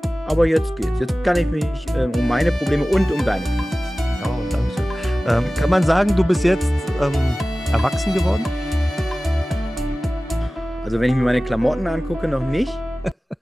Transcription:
0.03 E4, kick, closed hi-hat
0.30 A1, closed hi-hat
0.56 G4, kick, closed hi-hat
0.82 A1 F#4, closed hi-hat
1.09 B3, kick, closed hi-hat
1.35 A1 D4, closed hi-hat
1.61 E4, kick, closed hi-hat
1.87 A1 E4, closed hi-hat
2.14 F#3 B3 D4 D5, kick, closed hi-hat
2.40 B1, closed hi-hat
2.66 G4, kick, closed hi-hat
2.93 B1 F#4 A5, closed hi-hat
3.19 B3 G5, kick, closed hi-hat, low woodblock
3.45 B1 D4, closed hi-hat
3.59 low woodblock
3.72 E4, kick, closed hi-hat
3.98 B1 E4 F#5, closed hi-hat
4.24 D4 B4, kick, closed hi-hat, low woodblock
4.51 B1, closed hi-hat
4.77 G4 D5, kick, closed hi-hat
4.90 low woodblock
5.03 B1 F#4, closed hi-hat
5.30 B3 D5, kick, closed hi-hat
5.56 B1 D4, closed hi-hat
5.82 E4, kick, closed hi-hat
6.09 B1 E4, closed hi-hat
6.34 D3 D4 E4 F#4 A4, kick, closed hi-hat
6.61 D2, closed hi-hat
6.87 F#4, kick, closed hi-hat
7.14 D2 E4 F#5, closed hi-hat
7.40 A3 E5, kick, closed hi-hat, low woodblock
7.66 D2 D4, closed hi-hat
7.79 low woodblock
7.92 E4, kick, closed hi-hat
8.19 D2 E4, closed hi-hat
8.44 D4 D5, kick, closed hi-hat, low woodblock
8.72 D2, closed hi-hat
8.98 F#4, kick, closed hi-hat
9.11 low woodblock
9.24 D2 E4, closed hi-hat
9.50 A3, kick, closed hi-hat
9.77 D1 D4, closed hi-hat
10.03 E4, kick, closed hi-hat
10.30 A1 E4, closed hi-hat
10.56 E1 E3 B3 E4 F#4 G4
11.09 G4
11.35 F#4
11.61 B3
11.88 D4
12.14 E4
12.40 E4
12.67 E4

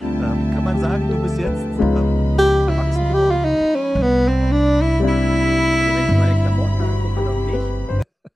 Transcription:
Already playing: D2 F3 G3 A3 C4 E4 F4 E5 G5 A5
0.74 G4
1.09 A4
1.44 D2 B4
1.79 C#2 G#3 B3 C#4 D#4 F4 D#5 B5
2.38 G4
2.69 E4
2.97 F4
3.14 G4
3.31 F4
3.45 D#4
3.60 muted upright bass stroke
3.75 C#4
3.94 C2 E4 D5 B5
4.03 B3
4.28 C4
4.52 D4
4.82 E4
5.00 G3 C4 D4
5.04 E4
5.09 E4
6.09 G1 C4
6.80 F#4
7.17 G4
7.53 B4
7.89 G1 C5

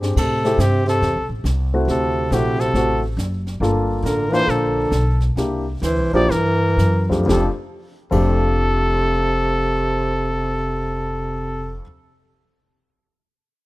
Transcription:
Already playing: G2 C4 D4 G4 G#4
0.03 snare
0.16 A2 C3 A4, brush sweep, kick, snare, crash
0.45 A3 C4 E4 G4, snare
0.58 G2 C3 G4, snare, hi-hat pedal
0.86 C3 A4, snare
1.01 E2, brush sweep, snare
1.15 C2
1.29 A1
1.44 C2, snare, hi-hat pedal
1.74 A3 C4 E4 F#4
1.87 D2 C3 A4, brush sweep, snare
2.31 A#1 C3 A3 C4 E4 F#4 G4, snare, hi-hat pedal
2.59 C3 A4, snare
2.74 A1 A3 C4 E4 F#4, brush sweep, snare
3.17 F#1, snare, hi-hat pedal
3.47 snare
3.60 G1 A#3 D4 F4 A4, brush sweep, snare
4.03 A1 D3 A#4, snare, hi-hat pedal
4.30 E3 A#3 D4 F4 C5, snare
4.47 A#1 D3 A4, brush sweep, snare
4.91 B1, snare, hi-hat pedal
5.20 snare
5.36 C2 A#3 D4 E4 G4, brush sweep, snare
5.82 D2 E3 C5, snare, hi-hat pedal
5.97 C2
6.13 A#1 F3 A#3 D4 E4 G4 D5
6.29 G2 E3 A#4, brush sweep, snare
6.77 F#2, snare, hi-hat pedal
7.09 F2 A3 C4 D4 G4, kick, snare
7.26 F1 F2 C3 F3 A3 D4 G4, kick, snare
7.31 A4
8.11 F1 F2 C3 F3 A3 D4 G4 A4, kick, crash

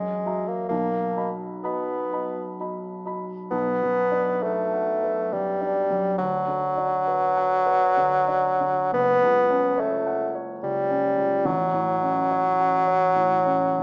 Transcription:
Already playing: F#2 G#3
0.26 F#4 E5 A#5
0.48 A#3
0.69 B1 A#3
1.16 F#4 D#5 B5
1.64 B3 F#4 D#5 B5
2.13 F#4 D#5 B5
2.60 F#4 D#5 B5
3.05 F#4 D#5 B5
3.51 B1 B3
3.83 F#2
4.11 D4
4.43 A3 B4
4.74 F#5
5.04 B4
5.32 F#2 G3
5.61 D4
5.90 F#2
6.18 D2 F#3
6.48 D3
6.77 D4
7.08 B4
7.37 F#5
7.67 B4
7.97 D3
8.27 D4
8.61 D3
8.92 F#1 B3
9.23 C#2
9.50 C#4
9.78 A3 C#5
10.07 F#5
10.35 C#5
10.62 C#2 G3
10.90 C#4
11.18 C#2
11.45 A1 F#3
11.74 A2
12.02 C#4
12.32 C#5
12.61 F#5
12.88 C#5
13.16 A2
13.46 C#4
13.78 A2

